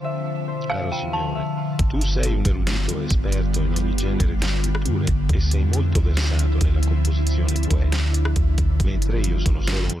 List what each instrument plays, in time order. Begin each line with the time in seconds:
Already playing: ambient pad D3 F3 E5, harp F4 G4 C5
0.04 ambient pad B2, harp E5
0.48 harp C5
0.69 harp E5, synth bell F5
0.91 harp F4, synth bell G5
1.13 synth bell A5
1.35 harp E5
1.57 harp F4
1.79 808-style bass G1, ambient pad D3 G3 B3 F4, kick, closed hi-hat
2.01 closed hi-hat
2.23 closed hi-hat
2.45 808-style bass G1, kick, closed hi-hat
2.67 snare, closed hi-hat
2.89 closed hi-hat
3.10 808-style bass G1, kick, closed hi-hat
3.32 closed hi-hat
3.54 closed hi-hat
3.76 closed hi-hat
3.98 closed hi-hat
4.20 808-style bass G1, kick, closed hi-hat
4.42 snare, closed hi-hat
4.64 closed hi-hat
4.75 cross-stick
4.85 808-style bass G2, closed hi-hat
5.07 808-style bass G1, kick, closed hi-hat
5.29 808-style bass D2, ambient pad F3 C4 E4, kick, closed hi-hat
5.51 closed hi-hat
5.62 808-style bass F2
5.73 closed hi-hat
5.95 808-style bass D2, kick, closed hi-hat
6.17 snare, closed hi-hat
6.39 closed hi-hat
6.61 808-style bass D2, kick, closed hi-hat
6.83 closed hi-hat
7.05 ambient pad D4, closed hi-hat
7.27 closed hi-hat
7.48 closed hi-hat
7.56 closed hi-hat
7.63 closed hi-hat
7.71 808-style bass D2, kick, closed hi-hat
7.92 snare, closed hi-hat
8.14 closed hi-hat
8.25 cross-stick
8.36 808-style bass D2, kick, closed hi-hat
8.58 808-style bass D2, kick, closed hi-hat
8.80 808-style bass G1, ambient pad D3 G3 B3 F4, kick, closed hi-hat
9.02 closed hi-hat
9.24 closed hi-hat
9.46 808-style bass G1, kick, closed hi-hat
9.68 snare, closed hi-hat
9.90 closed hi-hat